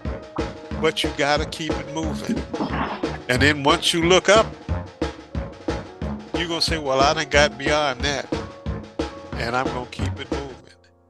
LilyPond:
<<
  \new Staff \with { instrumentName = "Upright bass" } { \clef bass \time 4/4 \key a \major \tempo 4 = 181 a,,8 r8 a,,8 r8 cis,8 r8 g,,8 a,,8 | a,,8 r8 a,,8 r8 cis,8 r8 g,,8 a,,8 | d,8 r8 d,8 r8 fis,8 r4 d,8 | d,8 r8 d,8 r8 f,8 r8 c,8 d,8 |
a,,8 r8 a,,8 r8 cis,8 r8 g,,8 a,,8 | a,,8 r8 a,,8 r8 cis,8 r8 g,,8 fis,,8 | e,,8 r8 e,,8 r8 gis,,8 r8 d,8 e,,8 | d,8 r8 d,8 r8 fis,8 r8 b,,8 d,8 | }
  \new DrumStaff \with { instrumentName = "Drums" } \drummode { \time 4/4 <bd sn>8 sn8 <hhp bd sn>8 sn16 sn16 <bd sn>8 sn8 <hhp bd sn>8 sn16 sn16 | <bd sn>8 sn8 <hhp bd sn>8 sn8 <bd sn>8 sn16 sn16 <hhp bd sn>8 sn8 | <bd sn>8 sn8 <hhp bd sn>8 sn8 <bd sn>8 sn8 <hhp bd sn>8 sn8 | <bd sn>8 sn8 <hhp bd sn>8 sn16 sn16 <bd sn>8 sn8 <hhp bd sn>8 sn8 |
<bd sn>8 sn16 sn16 <hhp bd sn>8 sn8 <bd sn>8 sn16 sn16 <hhp bd sn>8 sn16 sn16 | <bd sn>8 sn16 sn16 <hhp bd sn>8 sn8 <bd sn>8 sn8 <hhp bd sn>8 sn16 sn16 | <bd sn>8 sn16 sn16 <hhp bd sn>8 sn8 <bd sn>8 sn8 <hhp bd sn>8 sn16 sn16 | <bd sn>8 sn16 sn16 <hhp bd sn>8 sn8 <bd sn>8 sn16 sn16 <hhp bd sn>8 sn8 | }
>>